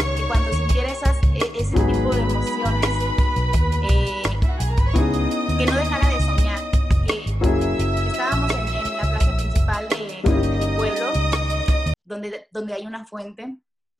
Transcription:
0.00 0.26 C#2 medium
0.00 1.71 G3 medium
0.00 1.72 A#3 medium
0.00 1.72 C#4 medium
0.00 1.73 D#4 medium
0.00 1.74 G4 medium
0.00 1.37 C#5 medium
0.00 1.37 C#6 medium
0.00 cross-stick medium
0.17 closed hi-hat medium
0.34 muted fingered electric bass stroke soft
0.34 kick medium
0.34 cross-stick soft
0.34 closed hi-hat medium
0.52 0.67 D#2 medium
0.52 closed hi-hat soft
0.69 kick medium
0.69 closed hi-hat medium
0.88 closed hi-hat soft
1.05 muted fingered electric bass stroke soft
1.05 kick medium
1.05 closed hi-hat medium
1.23 1.38 C#2 medium
1.23 kick medium
1.23 closed hi-hat soft
1.40 cross-stick loud
1.40 closed hi-hat medium
1.59 1.74 G1 medium
1.59 closed hi-hat soft
1.74 2.06 G#1 medium
1.74 4.55 F#3 medium
1.74 4.55 G#3 medium
1.74 4.56 B3 medium
1.74 4.57 D#4 medium
1.74 4.31 B4 medium
1.74 4.31 B5 medium
1.74 kick medium
1.74 closed hi-hat medium
1.78 4.57 G#4 medium
1.78 cross-stick soft
1.94 closed hi-hat soft
2.12 2.42 G#1 medium
2.12 closed hi-hat medium
2.29 closed hi-hat soft
2.47 closed hi-hat medium
2.65 3.10 G#1 medium
2.65 closed hi-hat soft
2.82 cross-stick medium
2.82 closed hi-hat medium
3.00 closed hi-hat soft
3.18 muted fingered electric bass stroke soft
3.18 kick medium
3.18 closed hi-hat medium
3.36 3.51 B1 medium
3.36 closed hi-hat soft
3.53 3.84 D#2 medium
3.53 kick medium
3.53 closed hi-hat medium
3.72 closed hi-hat soft
3.89 4.04 B1 medium
3.89 kick medium
3.89 closed hi-hat medium
4.07 closed hi-hat soft
4.24 4.40 G#1 medium
4.24 cross-stick loud
4.24 closed hi-hat medium
4.42 4.52 E4 soft
4.42 4.52 E5 medium
4.42 kick medium
4.42 closed hi-hat soft
4.50 4.60 F#4 medium
4.50 4.59 F#5 medium
4.60 4.75 B1 medium
4.60 4.69 G#4 medium
4.60 4.69 G#5 medium
4.60 closed hi-hat medium
4.69 4.78 A#4 medium
4.69 4.78 A#5 medium
4.77 4.93 G#1 medium
4.77 4.88 B4 medium
4.77 4.87 B5 medium
4.77 kick medium
4.77 closed hi-hat soft
4.87 4.96 C#5 medium
4.87 4.96 C#6 medium
4.94 5.25 C#2 medium
4.94 7.39 B3 medium
4.94 7.40 C#4 medium
4.94 7.40 D#4 medium
4.94 7.39 E4 medium
4.94 7.05 D#5 medium
4.94 7.05 D#6 medium
4.94 kick medium
4.94 closed hi-hat medium
4.98 7.41 G#4 medium
5.13 closed hi-hat soft
5.31 closed hi-hat medium
5.48 5.93 D#2 medium
5.48 closed hi-hat soft
5.67 cross-stick medium
5.67 closed hi-hat medium
5.84 closed hi-hat soft
6.02 muted fingered electric bass stroke soft
6.02 kick medium
6.02 closed hi-hat medium
6.19 6.34 C#2 medium
6.19 closed hi-hat soft
6.38 kick medium
6.38 closed hi-hat medium
6.57 closed hi-hat soft
6.73 muted fingered electric bass stroke soft
6.73 kick medium
6.73 closed hi-hat medium
6.90 7.05 F#1 medium
6.90 kick medium
6.90 closed hi-hat soft
7.08 cross-stick loud
7.08 closed hi-hat medium
7.26 7.44 G#1 medium
7.26 closed hi-hat soft
7.41 7.74 F#1 medium
7.41 10.22 F#3 medium
7.41 10.22 A#3 medium
7.41 10.23 C#4 medium
7.41 10.23 E4 medium
7.41 9.87 E5 medium
7.41 9.88 E6 medium
7.41 kick medium
7.41 closed hi-hat medium
7.46 10.24 G#4 medium
7.61 closed hi-hat soft
7.79 8.09 F#1 medium
7.79 closed hi-hat medium
7.97 closed hi-hat soft
8.14 closed hi-hat medium
8.32 8.77 A#1 medium
8.32 closed hi-hat soft
8.49 cross-stick loud
8.49 closed hi-hat medium
8.67 closed hi-hat medium
8.85 muted fingered electric bass stroke soft
8.85 closed hi-hat medium
9.03 9.18 C#2 medium
9.03 closed hi-hat soft
9.20 9.50 A#1 medium
9.20 kick medium
9.20 closed hi-hat medium
9.39 closed hi-hat soft
9.55 9.71 F#1 medium
9.55 kick medium
9.55 closed hi-hat medium
9.73 closed hi-hat soft
9.90 cross-stick loud
9.90 closed hi-hat medium
10.09 closed hi-hat soft
10.23 10.86 G1 medium
10.23 11.94 G3 medium
10.23 11.94 A#3 medium
10.23 11.94 C#4 medium
10.23 11.94 D#5 medium
10.23 kick loud
10.23 cross-stick soft
10.23 closed hi-hat medium
10.28 11.94 D#4 medium
10.28 10.34 E4 medium
10.28 11.94 D#6 medium
10.35 11.94 G4 medium
10.43 closed hi-hat soft
10.61 closed hi-hat medium
10.79 closed hi-hat soft
10.96 closed hi-hat medium
11.14 11.60 C#2 medium
11.14 closed hi-hat soft
11.32 cross-stick loud
11.32 closed hi-hat medium
11.50 closed hi-hat medium
11.68 muted fingered electric bass stroke soft
11.68 kick medium
11.68 cross-stick soft
11.68 closed hi-hat medium
11.86 11.94 D#2 medium
11.86 closed hi-hat soft

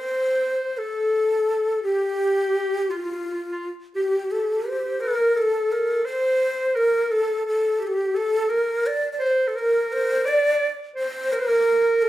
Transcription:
0.00 0.79 C5 medium
0.00 0.80 C5 medium
0.77 1.83 A4 medium
0.77 1.49 A4 medium
1.49 1.87 A4 medium
1.84 2.92 G4 medium
1.84 2.90 G4 medium
2.90 2.97 F4 medium
2.90 3.69 F4 medium
2.98 3.05 F4 soft
3.05 3.12 F4 medium
3.12 3.18 F4 medium
3.19 3.26 F4 medium
3.27 3.33 F4 soft
3.34 3.41 F4 medium
3.50 3.67 F4 medium
3.96 4.02 G4 medium
3.96 4.33 G4 medium
4.03 4.09 G4 soft
4.10 4.17 G4 medium
4.18 4.24 G4 soft
4.25 4.32 G4 medium
4.31 4.40 G4 soft
4.31 4.70 A4 medium
4.41 4.47 G4 soft
4.48 4.55 G4 soft
4.55 4.62 G4 soft
4.63 4.70 G4 soft
4.68 4.78 G4 medium
4.68 5.02 C5 medium
4.79 4.84 G4 soft
4.85 5.02 G4 medium
5.00 5.09 A#4 medium
5.00 5.37 A#4 medium
5.07 5.17 A4 medium
5.15 5.37 A#4 medium
5.36 6.07 A4 medium
5.36 5.43 A#4 medium
5.42 5.74 A4 medium
5.72 6.05 A#4 medium
6.05 6.77 C5 medium
6.05 6.78 C5 loud
6.76 7.12 A#4 medium
6.76 7.13 A#4 medium
7.11 7.45 A4 medium
7.11 7.46 A4 medium
7.45 7.81 A4 medium
7.45 7.83 A4 medium
7.79 7.89 G4 medium
7.79 7.88 A4 medium
7.87 8.18 G4 medium
7.87 7.95 A4 medium
7.94 8.16 G4 medium
8.15 8.50 A4 medium
8.15 8.52 A4 medium
8.49 8.93 A#4 medium
8.49 8.88 A#4 medium
8.87 9.12 D5 medium
9.12 9.23 D5 medium
9.19 9.49 C5 medium
9.19 9.28 C#5 medium
9.27 9.49 C5 medium
9.48 9.57 A4 medium
9.48 9.60 C5 medium
9.55 10.27 A#4 medium
9.55 9.94 A#4 medium
9.93 10.29 C5 medium
10.25 10.69 D5 medium
10.25 10.70 D5 medium
10.95 11.34 C5 medium
10.95 11.35 C5 medium
11.32 11.41 A#4 medium
11.32 12.03 A#4 medium
11.40 11.49 C5 medium
11.47 12.09 A#4 medium
12.02 12.09 A4 medium

